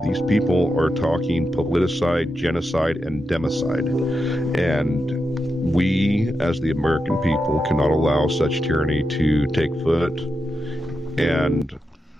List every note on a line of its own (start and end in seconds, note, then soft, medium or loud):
0.04 1.82 C3 medium
0.04 1.83 C4 medium
0.04 1.83 D4 medium
0.04 1.84 E4 medium
0.09 1.85 B4 medium
3.43 3.88 C3 medium
3.43 3.89 C4 medium
3.43 3.89 D4 medium
3.43 3.90 E4 medium
3.47 3.90 B4 medium
3.91 5.69 C3 medium
3.91 5.70 C4 medium
3.91 5.70 E4 medium
3.91 5.71 G4 medium
3.96 4.01 A#4 medium
4.02 5.75 B4 medium
6.84 7.09 B4 medium
6.84 7.08 G5 medium
7.10 7.31 D5 medium
7.10 7.31 B5 medium
7.32 7.57 C5 medium
7.32 7.57 A5 medium
7.58 8.04 B4 medium
7.58 8.04 G5 medium
7.78 9.56 C3 medium
7.78 9.57 C4 medium
7.78 9.58 E4 medium
7.78 9.58 F4 medium
7.83 9.59 A4 medium
11.17 11.62 C3 medium
11.17 11.62 C4 medium
11.17 11.62 D4 medium
11.17 11.62 F4 medium
11.21 11.62 A4 medium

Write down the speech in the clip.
These people are talking politicide, genocide, and democide. And we, as the American people, cannot allow such tyranny to take foot and